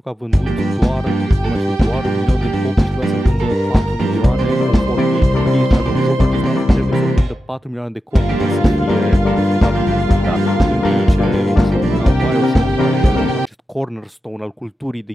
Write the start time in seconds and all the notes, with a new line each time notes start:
0.33 G1 G4 G5, muted clean electric guitar stroke, kick, closed hi-hat
0.46 F3 A#3 D4 G4, closed hi-hat
0.58 G2 F3 A#3 D4 G4, open hi-hat
0.71 muted clean electric guitar stroke, closed hi-hat
0.82 G1, muted clean electric guitar stroke, kick, snare
0.96 muted clean electric guitar stroke, closed hi-hat
1.06 G2 F3 A#3 D4 G4, open hi-hat
1.20 F3 A#3 D4 G4, closed hi-hat
1.31 G1, muted clean electric guitar stroke, kick, closed hi-hat
1.44 F3 A#3 D4 A4, closed hi-hat
1.55 G2, muted clean electric guitar stroke, open hi-hat
1.68 muted clean electric guitar stroke, closed hi-hat
1.79 G1, muted clean electric guitar stroke, kick, snare
1.93 F3 A#3 D4 G4, closed hi-hat
2.04 G2 F3 A#3 D4 G4, open hi-hat
2.18 muted clean electric guitar stroke, closed hi-hat
2.28 G1, muted clean electric guitar stroke, kick, closed hi-hat
2.41 F3 A#3 D4 G4, closed hi-hat
2.52 G2 F3 A#3 D4 G4, open hi-hat
2.66 muted clean electric guitar stroke, closed hi-hat
2.77 G1, muted clean electric guitar stroke, kick, snare
2.91 muted clean electric guitar stroke, closed hi-hat
3.02 G2 F3 A#3 D4 G4, open hi-hat
3.15 F3 A#3 D4 G4, closed hi-hat
3.26 G1 A#4 A#5, muted clean electric guitar stroke, kick, closed hi-hat
3.39 F3 A#3 D4 A4, closed hi-hat
3.50 G2, muted clean electric guitar stroke, open hi-hat
3.64 muted clean electric guitar stroke, closed hi-hat
3.74 G1, muted clean electric guitar stroke, kick, snare
3.88 muted clean electric guitar stroke, closed hi-hat
3.99 G2 F3 A#3 D4 G4, open hi-hat
4.13 F3 A#3 D4 G4, closed hi-hat
4.22 C2 C3 G3 E4 A#4 C5 D5 C6, muted clean electric guitar stroke, kick, closed hi-hat
4.38 E3 A#3 D4 G4, snare, closed hi-hat
4.49 C3 E3 A#3 D4 G4, open hi-hat
4.60 C3 G3 E4 A#4 D5, muted clean electric guitar stroke, closed hi-hat
4.73 C2, muted clean electric guitar stroke, kick, snare
4.87 muted clean electric guitar stroke, closed hi-hat
4.97 C3 E3 G3 A#3 D4 E4 G4 A#4 D5, open hi-hat
5.11 E3 A#3 D4 G4, closed hi-hat
5.22 C2, muted clean electric guitar stroke, kick, closed hi-hat
5.34 C3 G3 A#3 D4 E4 A4 A#4 D5, closed hi-hat
5.38 E3
5.45 C3 G3 E4 A#4 E5, muted clean electric guitar stroke, open hi-hat
5.61 muted clean electric guitar stroke, closed hi-hat
5.71 C2, muted clean electric guitar stroke, kick, snare
5.85 E3 A#3 D4 G4, closed hi-hat
5.95 C3 E3 A#3 D4 G4, open hi-hat
6.09 muted clean electric guitar stroke, closed hi-hat
6.19 C2 C3 G3 E4 A#4 D5, muted clean electric guitar stroke, kick, closed hi-hat
6.33 E3 A#3 D4 G4, closed hi-hat
6.44 C3 E3 A#3 D4 G4, open hi-hat
6.56 C3 G3 E4 A#4 D5, muted clean electric guitar stroke, closed hi-hat
6.69 C2, muted clean electric guitar stroke, kick, snare
6.82 muted clean electric guitar stroke, closed hi-hat
6.91 C3 E3 G3 A#3 D4 E4 G4 A#4 C5, open hi-hat
7.07 E3 A#3 D4 G4, closed hi-hat
7.17 kick, crash
8.14 G1 D3 G3 A#3 D4 F4 A4 A#4 F5, muted clean electric guitar stroke, kick, crash
8.29 F3 A#3 D4 G4, closed hi-hat
8.40 G2 F3 A#3 D4 G4, open hi-hat
8.51 G3 D4 F4 A4 A#4, muted clean electric guitar stroke, closed hi-hat
8.64 D2, muted clean electric guitar stroke, kick, snare
8.78 muted clean electric guitar stroke, closed hi-hat
8.87 G2 F3 G3 A#3 D4 F4 G4 A4 A#4, open hi-hat
9.02 F3 A#3 D4 G4, closed hi-hat
9.13 G1, muted clean electric guitar stroke, kick, closed hi-hat
9.25 F3 G3 A#3 D4 F4 A4 A#4, closed hi-hat
9.37 G2, muted clean electric guitar stroke, open hi-hat
9.51 muted clean electric guitar stroke, closed hi-hat
9.61 G1 G3 D4 F4 A4 A#4, muted clean electric guitar stroke, kick, snare
9.75 F3 A#3 D4 G4, closed hi-hat
9.87 F#1 F3 A#3 D4 G4, open hi-hat
10.00 muted clean electric guitar stroke, closed hi-hat
10.09 G1 G3 D4 F4 G4 A4 A#4, muted clean electric guitar stroke, kick, closed hi-hat
10.24 F3 A#3 D4 G4, closed hi-hat
10.35 G2 F3 A#3 D4 G4, open hi-hat
10.46 G3 D4 F4 A4 A#4, closed hi-hat
10.50 muted clean electric guitar stroke
10.60 D2, muted clean electric guitar stroke, kick, snare
10.74 muted clean electric guitar stroke, closed hi-hat
10.82 G2 F3 G3 A#3 D4 F4 A4 A#4, open hi-hat
10.86 D4 G4
10.98 F3 A#3 D4 G4, closed hi-hat
11.08 G1, muted clean electric guitar stroke, kick, closed hi-hat
11.20 G3 D4 F4 A4 C5, closed hi-hat
11.24 F3 A#3
11.32 G2, muted clean electric guitar stroke, open hi-hat
11.47 muted clean electric guitar stroke, closed hi-hat
11.55 G1 G3 D4 F4 A4 A#4, kick, snare
11.59 muted clean electric guitar stroke
11.71 F3 A#3 C4 D4 G4 C5, closed hi-hat
11.82 B1 F3 A#3 D4 G4 D5, open hi-hat
11.91 E4 E5
11.95 F4, muted clean electric guitar stroke, closed hi-hat
11.99 F5
12.04 C2 C3 D3 C4 D4 E4 G4 A#4 G5, muted clean electric guitar stroke, kick, closed hi-hat
12.20 E3 A#3 D4 G4, closed hi-hat
12.31 C3 E3 A#3 D4 G4, open hi-hat
12.42 C3 C4 D4 E4 A#4, muted clean electric guitar stroke, closed hi-hat
12.55 G1, muted clean electric guitar stroke, kick, snare
12.69 muted clean electric guitar stroke, closed hi-hat
12.78 C3 E3 A#3 C4 D4 E4 G4 A#4, open hi-hat
12.92 E3 A#3 D4 G4, closed hi-hat
13.04 C2, muted clean electric guitar stroke, kick, closed hi-hat
13.15 C3 E3 A#3 C4 D4 E4 A4 A#4, closed hi-hat
13.28 C3, muted clean electric guitar stroke, open hi-hat